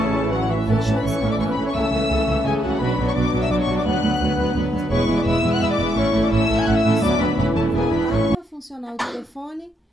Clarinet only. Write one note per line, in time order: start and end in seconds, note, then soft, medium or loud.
0.14 0.22 C#5 soft
0.32 0.49 F#4 soft
0.50 0.68 E4 soft
0.69 0.81 A4 soft
0.95 0.99 B4 soft
1.03 1.32 C#5 soft
1.31 1.39 D5 medium
1.39 1.50 C#5 medium
1.48 1.65 B4 soft
1.65 1.69 C#5 medium
1.75 2.48 E5 medium
2.46 2.63 G#4 medium
2.64 2.80 F#4 soft
2.80 2.92 B4 soft
3.07 3.11 C#5 soft
3.15 3.27 D5 soft
3.42 3.53 E5 medium
3.51 3.61 D5 medium
3.59 3.77 C#5 soft
3.77 3.88 D5 soft
3.86 4.56 F#5 medium
4.91 5.03 C#5 medium
5.18 5.21 D5 soft
5.27 5.55 E5 medium
5.54 5.62 F#5 medium
5.63 5.66 E5 medium
5.71 5.82 D5 medium
5.98 6.25 C#5 medium
6.24 6.31 D5 medium
6.31 6.60 E5 medium
6.59 6.67 G#5 medium
6.68 6.77 F#5 medium
6.76 7.04 E5 medium
7.02 7.20 D5 medium
7.22 7.29 B4 medium
7.39 7.58 B4 medium
7.56 7.76 A4 soft
7.75 7.94 G#4 soft
7.92 8.13 B4 medium
8.12 8.35 C#5 soft